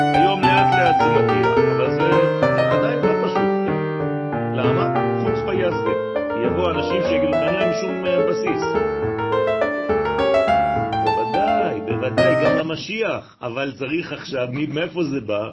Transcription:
Already playing: D3 F#5
0.14 G5
0.43 C3 A5
0.57 G5
0.72 F#5
0.86 G5
0.99 A#2 A#4
1.15 A4
1.29 G4
1.43 A#4
1.57 C3 A4
1.85 D3
2.00 A#4
2.11 D#3 C5
2.42 C3 D5
2.58 D#5
2.71 D3 C5
3.03 F#3 A4
3.35 G3 G4
3.68 D#3
4.00 D3
4.32 A#2
4.64 C3 A4
4.79 F4
4.95 A#2 G4
5.26 D2 A4
5.55 A2
5.72 A#4
5.85 A3 C5
6.14 D4 D5
6.30 A#4
6.44 F2 A4
6.74 D4 F4 A#4
6.90 C5
7.04 E2 C#5
7.32 E3 E5
7.47 D5
7.60 A3 E5
7.88 C#4
8.06 C#5
8.18 A3 A4
8.46 E3 G4
8.62 A#4
8.74 D2 A4
9.02 A2
9.19 A#4
9.32 A3 C5
9.47 E5
9.61 D4 D5
9.89 D2 A4
10.05 A#4
10.18 C#4 G4 C#5
10.34 E5
10.47 D2 F5
10.76 A2
10.93 G5
11.06 A3 A5
11.33 D4 G5
11.48 F5
11.60 A3
11.90 A2
12.17 C3 D#5
12.44 C4 D5

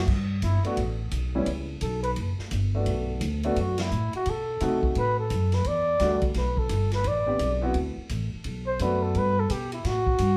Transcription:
0.07 G2, kick, crash
0.42 G1 E4, kick, hi-hat pedal, ride
0.63 A3 B3 D4 F#4, muted upright bass stroke, ride
0.77 A1, kick, ride
1.11 B1, kick, hi-hat pedal, ride
1.35 G3 B3 C#4 E4
1.46 C#2, kick, ride
1.81 B1 A4, kick, hi-hat pedal, ride
2.03 B4, ride
2.16 F#1, kick, ride
2.39 muted upright bass stroke, snare
2.51 G1, kick, hi-hat pedal, ride
2.75 A3 B3 D4 F#4
2.86 B1, kick, ride
3.21 D2, kick, hi-hat pedal, ride
3.43 A3 B3 D4 F#4, ride
3.56 F#2 F#4, kick, ride
3.78 E4, snare, ride
3.91 A2, hi-hat pedal
4.13 F#4, muted upright bass stroke, ride
4.26 B2, kick, ride
4.30 A4
4.60 C3 A3 C4 D#4 F#4, kick, hi-hat pedal, ride
4.83 kick
4.95 A2 B4, kick, ride
5.20 A4
5.30 F#2, kick, hi-hat pedal, ride
5.52 B4, snare, ride
5.64 E2 D5, kick, ride
5.99 D2 G3 A3 D4 F#4, kick, snare, hi-hat pedal, ride
6.21 kick, ride
6.34 B1 B4, kick, snare, ride
6.57 A4, kick
6.69 G1, kick, hi-hat pedal, ride
6.91 B4, snare, ride
7.04 A1 D5, kick, ride
7.26 B3 C4 D4 G4
7.39 B1, kick, hi-hat pedal, ride
7.61 B3 C4 E4 F#4
7.74 D2, kick, ride
7.97 muted upright bass stroke
8.09 A1, kick, hi-hat pedal, ride
8.33 muted upright bass stroke
8.44 B1, kick, ride
8.67 C5
8.79 F#2 A3 B3 D4 F#4 B4, kick, hi-hat pedal, ride
9.03 A4
9.15 G2 B4, kick, ride
9.39 A4
9.50 B2 G4, kick, hi-hat pedal, ride
9.72 E4, ride
9.84 A2 F#4, kick, snare, ride
10.07 kick
10.18 G2, kick, hi-hat pedal, ride

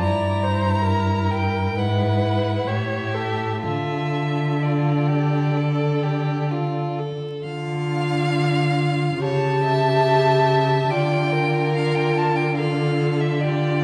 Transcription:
0.00 G2 E4 D5 A#5
0.43 C5
0.86 A#4
1.31 G5
1.75 G#2 E4 B4 F#5
2.67 A2 G4 C#5 E5
3.15 A4
3.63 D3 F4 A4 E5
4.60 F4 D5
5.07 G4
5.57 A4
6.03 G4
6.51 F4
6.99 A4
7.45 D3 F4 F5
9.20 C#3 G4 C#5 A5
9.64 E5
10.90 D3 F4 D5 G5
11.32 A#4
11.75 F4 F5
11.95 G5
12.18 A5
12.36 G5
12.57 F4 A4 F5
13.21 E5
13.40 F4 G4 D5

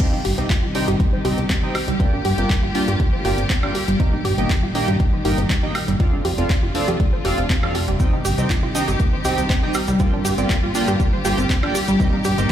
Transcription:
0.00 C3 D#3 G3 C4 D#4 G4 D#5 G5, kick, closed hi-hat, crash
0.13 C2 D#4
0.25 G1 G4, open hi-hat
0.38 C2 C4 D#4 G4 D#5 G5, closed hi-hat
0.50 F4, kick, clap, closed hi-hat
0.63 C2 F4
0.75 C4 D4 D#4 G4 D#5 G5, open hi-hat
0.88 G1 G4, closed hi-hat
1.00 A#3, kick, closed hi-hat
1.13 C5
1.25 C2 C4 D#4 G4 D#5 G5, open hi-hat
1.38 C2 C4, closed hi-hat
1.50 C4, kick, clap, closed hi-hat
1.63 C2 C4 D#4 G4 D#5 G5
1.75 G4, open hi-hat, high woodblock
1.88 C2 G3, closed hi-hat
2.00 D3 G3 A#3 C4 F4 G4 D5 G5, kick, closed hi-hat
2.13 G1 D4
2.25 G2 G4, open hi-hat
2.38 G1 A#3 C4 F4 G4 D5 G5, closed hi-hat
2.50 F4, kick, clap, closed hi-hat
2.63 G1 F4
2.75 A#3 D4 F4 G4 D5 G5, open hi-hat
2.88 G2 G4, closed hi-hat
3.00 A#3, kick, closed hi-hat
3.13 C5
3.25 G1 A#3 F4 G4 D5 G5, open hi-hat
3.38 G1 C4, closed hi-hat
3.50 C4, kick, clap, closed hi-hat
3.63 G1 A#3 D4 F4 G4 D5 G5, high woodblock
3.75 G4, open hi-hat
3.88 G1 G3, closed hi-hat
4.00 A#2 D#3 A#3 C4 D#4 G4 D#5 G5, kick, closed hi-hat
4.13 G1 D#4
4.25 G2 G4, open hi-hat
4.38 G1 A#3 C4 D#4 G4 D#5 G5, closed hi-hat
4.50 F4, kick, clap, closed hi-hat
4.63 G1 F4
4.75 A#3 D4 D#4 G4 D#5 G5, open hi-hat
4.88 G2 G4, closed hi-hat
5.00 A#3, kick, closed hi-hat
5.13 C5
5.25 G1 A#3 D#4 G4 D#5 G5, open hi-hat
5.38 G1 C4, closed hi-hat
5.50 C4, kick, clap, closed hi-hat
5.63 G1 A#3 D#4 G4 D#5 G5
5.75 G4, open hi-hat, high woodblock
5.88 G1 G3, closed hi-hat
6.00 C3 F3 A3 C4 D4 F4 A4 D5 F5, kick, closed hi-hat
6.13 F1 D4
6.25 F2 G4, open hi-hat
6.38 F1 C4 F4 A4 D5 F5, closed hi-hat
6.50 F4, kick, clap, closed hi-hat
6.63 F1 F4
6.75 C4 D4 F4 A4 D5 F5, open hi-hat
6.88 F2 G4, closed hi-hat
7.00 A3, kick, closed hi-hat
7.13 C5
7.25 F1 C4 F4 G4 A4 D5 F5, open hi-hat
7.38 F1 C4, closed hi-hat
7.50 C4, kick, clap, closed hi-hat
7.63 F2 C4 D4 F4 A4 D5 F5, high woodblock
7.75 G4, open hi-hat
7.88 F1 G3, closed hi-hat
8.00 D#3 G3 C4 D#4 G4 D#5 G5, kick, closed hi-hat, shaker
8.13 C2 D#4
8.25 G1 G4, open hi-hat, shaker
8.38 C2 C4 D#4 G4 D#5 G5, closed hi-hat, shaker
8.50 F4, kick, clap, closed hi-hat, shaker
8.63 C2 F4
8.75 C4 D4 D#4 G4 D#5 G5, open hi-hat, shaker
8.88 G1 G4, closed hi-hat, shaker
9.00 A#3, kick, closed hi-hat, shaker
9.13 C5
9.25 C2 C4 D#4 G4 D#5 G5, open hi-hat, shaker
9.38 C2 C4, closed hi-hat, shaker
9.50 C4, kick, clap, closed hi-hat, shaker
9.63 C2 C4 D#4 G4 D#5 G5
9.74 G4, open hi-hat, high woodblock, shaker
9.88 C2 G3, closed hi-hat, shaker
9.99 D3 A#3 C4 F4 G4 D5 G5, kick, closed hi-hat, shaker
10.13 G1 D4
10.25 G2 G4, open hi-hat, shaker
10.38 G1 A#3 C4 F4 G4 D5 G5, closed hi-hat, shaker
10.50 F4, kick, clap, closed hi-hat, shaker
10.63 G1 F4
10.75 A#3 D4 F4 G4 D5 G5, open hi-hat, shaker
10.87 G2 G4, closed hi-hat, shaker
11.00 A#3, kick, closed hi-hat, shaker
11.13 C5
11.25 G1 A#3 F4 G4 D5 G5, open hi-hat, shaker
11.38 G1 C4, closed hi-hat, shaker
11.50 C4, kick, clap, closed hi-hat, shaker
11.63 G1 A#3 D4 F4 G4 D5 G5, high woodblock
11.75 G4, open hi-hat, shaker
11.88 G1 G3, closed hi-hat, shaker
12.00 A#2 D#3 A#3 C4 D#4 G4 D#5 G5, kick, closed hi-hat, shaker
12.13 G1 D#4
12.24 G2 G4, open hi-hat, shaker
12.38 G1 A#3 C4 D#4 G4 D#5 G5, closed hi-hat, shaker

